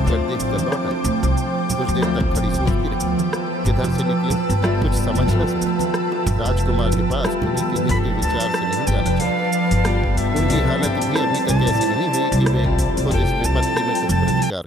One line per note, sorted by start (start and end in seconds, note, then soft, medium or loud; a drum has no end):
0.00 7.86 F3 medium
0.00 2.64 C5 medium
0.00 7.91 G5 medium
0.00 2.64 D6 medium
0.04 0.20 D2 medium
0.04 1.98 A3 medium
0.04 1.99 C4 medium
0.04 1.99 D4 medium
0.04 2.00 F4 medium
0.04 2.65 G5 medium
0.04 cabasa soft
0.09 2.00 C5 loud
0.39 0.53 A1 medium
0.39 cabasa medium
0.57 high bongo soft
0.57 high conga medium
0.57 cabasa soft
0.72 cross-stick medium
0.72 cabasa soft
0.91 high bongo medium
1.04 1.18 D2 medium
1.04 low conga medium
1.04 cabasa medium
1.23 1.33 C2 medium
1.23 high bongo medium
1.23 cabasa soft
1.37 cabasa soft
1.70 low conga medium
1.70 cabasa medium
1.89 2.35 D2 medium
1.89 cabasa soft
2.01 2.64 A3 medium
2.01 2.64 C4 medium
2.01 2.65 D4 medium
2.01 2.65 F4 medium
2.01 2.65 C5 medium
2.01 cross-stick medium
2.01 cabasa soft
2.20 kick medium
2.20 high conga medium
2.20 low conga medium
2.35 2.48 A1 medium
2.35 kick medium
2.35 high conga medium
2.35 cabasa medium
2.54 2.64 C2 medium
2.54 high conga medium
2.54 cabasa soft
2.65 2.81 G1 medium
2.65 2.69 G3 medium
2.65 4.59 B3 medium
2.65 4.60 E4 medium
2.65 4.61 F4 medium
2.65 7.86 B4 medium
2.65 7.86 A5 medium
2.65 7.86 E6 medium
2.65 kick loud
2.65 cabasa soft
2.70 4.61 A4 medium
3.00 3.14 D2 medium
3.00 cabasa medium
3.19 high conga medium
3.19 cabasa soft
3.33 cross-stick medium
3.33 cabasa soft
3.65 3.79 G1 medium
3.65 low conga medium
3.65 cabasa medium
3.84 3.94 F1 medium
3.84 high bongo medium
3.84 cabasa soft
3.98 cabasa soft
4.30 low conga medium
4.30 cabasa medium
4.49 4.98 G1 medium
4.49 high conga medium
4.49 cabasa soft
4.62 5.25 G3 medium
4.62 5.25 B3 medium
4.62 5.25 E4 medium
4.62 5.26 F4 medium
4.62 5.26 D5 loud
4.62 cross-stick loud
4.62 cabasa soft
4.82 kick loud
4.82 low conga medium
4.96 5.09 G2 medium
4.96 cabasa medium
5.15 5.25 F1 medium
5.15 cabasa soft
5.26 5.42 G1 medium
5.26 5.31 G3 medium
5.26 7.21 B3 medium
5.26 7.21 E4 medium
5.26 7.22 F4 medium
5.26 cabasa soft
5.31 7.22 A4 medium
5.61 5.74 D2 medium
5.61 cabasa medium
5.79 high bongo soft
5.79 high conga medium
5.79 cabasa soft
5.94 cross-stick medium
5.94 cabasa soft
6.12 high bongo medium
6.26 6.40 G1 medium
6.26 low conga medium
6.26 cabasa medium
6.45 6.92 F1 medium
6.45 high bongo medium
6.45 cabasa soft
6.60 cabasa soft
6.79 high bongo medium
6.92 7.05 G1 medium
6.92 low conga medium
6.92 cabasa medium
7.10 kick medium
7.10 cabasa soft
7.23 7.86 G3 medium
7.23 7.86 B3 medium
7.23 7.86 E4 medium
7.23 7.87 F4 medium
7.23 7.87 A4 medium
7.23 cross-stick loud
7.23 cabasa soft
7.42 high conga medium
7.42 low conga medium
7.57 high conga medium
7.57 cabasa medium
7.75 high conga medium
7.75 cabasa soft
7.88 8.02 G1 loud
7.88 10.48 F3 medium
7.88 9.81 G3 medium
7.88 7.91 B3 medium
7.88 9.82 D4 medium
7.88 9.83 F4 medium
7.88 10.48 B4 medium
7.88 10.48 D5 medium
7.88 12.75 A5 loud
7.88 14.50 A5 medium
7.88 7.98 B5 loud
7.88 kick loud
7.88 open hi-hat medium
7.88 cabasa soft
7.92 9.83 A4 medium
8.22 8.35 D2 medium
8.22 8.89 A5 loud
8.22 cabasa medium
8.40 open hi-hat soft
8.40 cabasa soft
8.54 cross-stick medium
8.54 cabasa soft
8.73 open hi-hat medium
8.87 9.00 G1 medium
8.87 9.21 G5 medium
8.87 cabasa medium
9.06 9.16 F1 medium
9.06 open hi-hat soft
9.06 cabasa soft
9.20 10.19 F5 loud
9.20 open hi-hat medium
9.20 cabasa soft
9.53 cabasa medium
9.71 10.19 G1 medium
9.71 open hi-hat soft
9.71 cabasa soft
9.84 10.47 G3 medium
9.84 10.47 B3 medium
9.84 10.47 D4 medium
9.84 10.48 F4 medium
9.84 10.48 D5 loud
9.84 cross-stick loud
9.84 open hi-hat medium
9.84 cabasa soft
10.04 kick loud
10.17 10.31 G2 medium
10.17 10.84 E5 loud
10.17 open hi-hat medium
10.17 cabasa medium
10.36 10.46 F1 medium
10.36 open hi-hat soft
10.36 cabasa soft
10.48 10.63 C2 loud
10.48 12.42 G3 medium
10.48 12.42 C4 medium
10.48 12.43 D4 medium
10.48 12.77 E4 medium
10.48 12.44 E4 medium
10.48 12.77 C5 medium
10.48 12.77 D5 medium
10.48 open hi-hat medium
10.48 cabasa soft
10.53 12.44 A4 medium
10.83 10.96 G1 medium
10.83 11.17 G5 medium
10.83 cabasa medium
11.01 open hi-hat soft
11.01 cabasa soft
11.15 11.48 A5 loud
11.15 cross-stick loud
11.15 cabasa soft
11.35 open hi-hat medium
11.48 11.61 C2 medium
11.48 12.75 A5 loud
11.48 cabasa medium
11.67 11.77 A1 medium
11.67 open hi-hat soft
11.67 cabasa soft
11.81 open hi-hat medium
11.81 cabasa soft
12.14 cabasa medium
12.32 12.80 C2 medium
12.32 open hi-hat soft
12.32 cabasa soft
12.46 cross-stick loud
12.46 open hi-hat medium
12.46 cabasa soft
12.63 13.07 G3 medium
12.63 13.08 C4 medium
12.63 13.08 E4 medium
12.63 13.08 F4 medium
12.63 13.09 G4 medium
12.63 kick loud
12.78 12.92 F2 medium
12.78 14.50 F3 medium
12.78 14.50 A4 medium
12.78 14.50 G5 medium
12.78 kick medium
12.78 open hi-hat medium
12.78 cabasa medium
12.97 13.07 C2 medium
12.97 open hi-hat soft
12.97 cabasa soft
13.09 13.24 F1 loud
13.09 14.50 G3 medium
13.09 14.50 C4 medium
13.09 14.50 E4 medium
13.09 14.50 F4 medium
13.09 kick loud
13.09 open hi-hat medium
13.09 cabasa soft
13.13 14.50 A4 medium
13.13 13.47 G5 loud
13.44 13.57 C2 medium
13.44 14.10 A5 loud
13.44 cabasa medium
13.63 open hi-hat soft
13.63 cabasa soft
13.77 cross-stick loud
13.77 cabasa soft
13.95 open hi-hat medium
14.09 14.22 F1 medium
14.09 14.44 A5 loud
14.09 cabasa medium
14.28 14.37 C2 medium
14.28 open hi-hat soft
14.28 cabasa soft
14.42 14.50 G5 loud
14.42 open hi-hat medium
14.42 cabasa soft